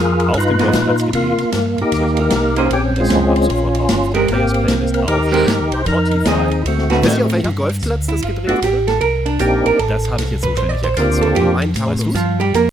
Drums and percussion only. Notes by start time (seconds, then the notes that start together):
0.20 ride
0.34 kick, ride
0.59 snare, ride
0.73 kick, snare, hi-hat pedal, ride
0.99 ride
1.13 kick, ride
1.38 ride
1.52 kick, snare, hi-hat pedal, ride
1.78 ride
1.92 kick, ride
2.17 ride
2.30 kick, snare, hi-hat pedal, ride
2.56 ride
2.71 kick, ride
2.96 ride
3.10 kick, snare, hi-hat pedal, ride
3.36 ride
3.50 kick, ride
3.75 ride
3.89 kick, snare, hi-hat pedal, ride
4.14 ride
4.28 kick, ride
4.54 ride
4.68 kick, snare, hi-hat pedal, ride
4.94 ride
5.07 kick, ride
5.34 ride
5.47 kick, snare, hi-hat pedal, ride
5.72 ride
5.86 kick, ride
6.11 ride
6.25 kick, snare, hi-hat pedal, ride
6.51 ride
6.65 kick, ride
6.78 snare
6.90 snare, ride
7.03 kick, snare, hi-hat pedal, ride
7.30 ride
7.44 kick, ride
7.69 ride
7.83 kick, hi-hat pedal, ride
8.09 ride
8.22 kick, ride
8.49 ride
8.62 kick, hi-hat pedal, ride
8.88 snare, ride
9.01 kick, ride
9.26 ride
9.39 kick, hi-hat pedal, ride
9.66 ride
9.79 kick, ride
10.05 ride
10.18 kick, snare, hi-hat pedal, ride
10.43 kick, ride
10.57 kick, ride
10.83 ride
10.97 kick, hi-hat pedal, ride
11.22 ride
11.36 kick, ride
11.62 ride
11.75 kick, hi-hat pedal, ride
12.01 ride
12.15 kick, ride
12.41 ride
12.54 kick, hi-hat pedal, ride